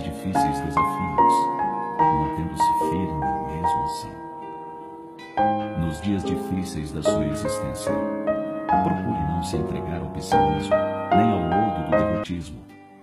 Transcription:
Already playing: A#2 G#3 A#3 C#4 C#5 F5
0.35 C#3 F5 G#5
0.77 C6
1.18 A#3 C#4 F4 A#5
1.59 G#5
1.99 D#3 G5 A#5
2.60 A#5
2.81 A#3 D#4 G4
3.22 G5
3.64 G5 A#5
5.37 G#2 C5 G5
6.24 G#3 C4 G4
7.05 G#2 G#4 D#5
7.45 C5
7.87 G#3 C#4 D#4 C#5
8.27 D#5
8.69 F#2 F5 G#5
9.53 F#3 A#3 F4
10.32 G2 A#4 G5
10.71 D#5
11.11 G3 D#4 F4 F5
11.52 G5
11.92 G#2 C5 D#5

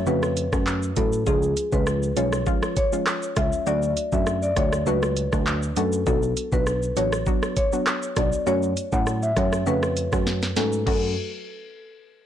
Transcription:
0.06 F2 C#3 A3 C#4 F#4 B4, shaker
0.23 cross-stick, shaker
0.37 closed hi-hat, shaker
0.52 F#2 F#3 A3 C#4 F#4, kick, cross-stick, shaker
0.67 clap, shaker
0.83 shaker
0.96 A2 F#3 A3 C#4 F#4 A4, kick, closed hi-hat, shaker
1.13 shaker
1.26 C#2 F3 G#3 C#4 F4 G#4, kick, shaker
1.43 shaker
1.57 closed hi-hat, shaker
1.72 C#2 F3 G#3 C#4 F4 B4, kick, shaker
1.87 cross-stick, shaker
2.03 shaker
2.16 B1 F3 G#3 C#4 F4 C#5, closed hi-hat, shaker
2.33 cross-stick, shaker
2.46 F3 G#3 C#4 F4, kick, shaker
2.63 cross-stick, shaker
2.77 C#5, kick, closed hi-hat, shaker
2.92 F3 G#3 C#4 F4, shaker
3.07 cross-stick, clap, shaker
3.23 shaker
3.36 C#2 F3 G#3 C#4 F4 E5, kick, cross-stick, closed hi-hat, shaker
3.52 shaker
3.66 D2 F#3 A3 D4 F#4 D5, shaker
3.83 shaker
3.97 closed hi-hat, shaker
4.12 F#2 F#3 A3 D4 F#4 E5, kick, shaker
4.27 cross-stick, shaker
4.43 D5, shaker
4.56 D2 F#3 A3 D4 F#4 C#5, kick, cross-stick, closed hi-hat, shaker
4.73 cross-stick, shaker
4.86 C#2 F#3 A3 D4 F#4 B4, shaker
5.03 cross-stick, shaker
5.17 closed hi-hat, shaker
5.32 D2 F#3 A3 D4 F#4, kick, cross-stick, shaker
5.47 clap, shaker
5.63 shaker
5.76 F#2 F#3 A3 D4 F#4 A4, closed hi-hat, shaker
5.93 shaker
6.06 B1 F#3 B3 D4 F#4 A4, kick, shaker
6.23 shaker
6.37 closed hi-hat, shaker
6.52 B1 F#3 B3 D4 F#4 B4, kick, shaker
6.67 cross-stick, shaker
6.83 shaker
6.96 A1 F#3 B3 D4 F#4 C#5, closed hi-hat, shaker
7.13 cross-stick, shaker
7.26 F#3 B3 D4 F#4, kick, shaker
7.43 cross-stick, shaker
7.57 C#5, kick, closed hi-hat, shaker
7.72 F#3 B3 D4 F#4, shaker
7.87 cross-stick, clap, shaker
8.03 shaker
8.16 B1 F#3 B3 D4 F#4 D5, kick, cross-stick, closed hi-hat, shaker
8.33 shaker
8.46 F#2 F#3 A3 C#4 F#4 C#5, shaker
8.63 shaker
8.77 closed hi-hat, shaker
8.92 A2 F#3 A3 C#4 F#4 F#5, kick, shaker
9.07 cross-stick, shaker
9.23 E5, shaker
9.36 F#2 F#3 A3 C#4 F#4 C#5, kick, cross-stick, closed hi-hat, shaker
9.53 cross-stick, shaker
9.66 F2 C#3 A3 C#4 F#4 B4, shaker
9.83 cross-stick, shaker
9.97 closed hi-hat, shaker
10.12 F#2 F#3 A3 C#4 F#4, kick, cross-stick, shaker
10.27 snare, shaker
10.43 snare, shaker
10.56 G#2 F#3 A3 C#4 F#4 A4, snare, closed hi-hat, shaker
10.73 shaker
10.86 F#2 F#3 A3 C#4 F#4 A4, kick, crash

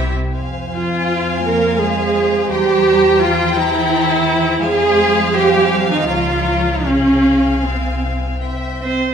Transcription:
Already playing: C2 C3 C4 E4 G4 E5
0.35 F2 C5 F5 G#5
0.73 F3 F4
1.45 A#3 A#4
1.82 G#3 G#4
2.50 E2 G3 G4 G5 A#5
3.21 F3 F4
3.56 E3 E4
4.62 F2 G#3 G#4 C5 F5 G#5
5.34 G3 G4
5.90 D#3 D#4
6.07 C#2 F3 F4 C#5 A#5
6.84 C2 C#3 C#4 F5 G#5
7.62 C3 C4
8.41 C5 E5 G5
8.80 C4 C5

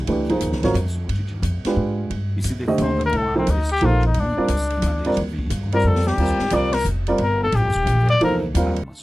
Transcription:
0.07 C#2 E3 A3 D4 G4 B4, ride
0.29 F3 A#3 D#4 G#4 C5, ride
0.41 D#2, hi-hat pedal, ride
0.52 C#2, snare
0.63 G#1 F#3 C4 F4 A#4 C#5, snare, ride
0.74 F2, hi-hat pedal, ride
1.09 G2, ride
1.42 F2, hi-hat pedal, ride
1.64 G#3 D4 F4 G4 B4, muted upright bass stroke, snare, ride
1.76 G#2
2.10 G2, ride
2.44 F2, hi-hat pedal, ride
2.68 D3 A3 G4 C5 D#5
2.78 D#2, hi-hat pedal, ride
2.82 C5
3.01 ride
3.06 A#4
3.13 C2, ride
3.17 A4
3.35 F3 A#3 C4 D#4 A4 C5
3.47 D2 D#4, hi-hat pedal, ride
3.69 G4, ride
3.81 A#1 F3 A#3 D#4 A4 C5, ride
3.85 F4
4.03 D#4, ride
4.14 D#2, ride
4.20 D4
4.37 G3 C4 F4 A#4 D5, muted upright bass stroke
4.48 C#2, hi-hat pedal, ride
4.70 ride
4.82 D2, hi-hat pedal, ride
5.05 G3 C4 F4 A#4 D5, ride
5.17 D#2, ride
5.39 kick
5.50 G2, hi-hat pedal, ride
5.72 G3 C4 F4 A#4 D5, ride
5.84 F2 A4
5.95 snare
6.07 G4, snare
6.18 D#2 G3 C4 F4 A#4 D5, kick, crash
6.39 muted upright bass stroke, snare
6.50 C2 G3 C4 F4 A#4 D5, hi-hat pedal, ride
6.55 D5
6.73 A#4, snare, ride
6.84 F1, hi-hat pedal
7.07 G3 C4 F4 A#4 D5, ride
7.18 G1 A#4, ride
7.43 A4
7.52 A1 G4, ride
7.64 G1
7.75 D#1
7.86 A#1, hi-hat pedal, ride
8.08 D5, ride
8.21 C2 F3 A#3 D#4 A4 A#4 C5, ride
8.55 D#2 G3 C4 F4 A#4 F5, hi-hat pedal, ride
8.76 ride

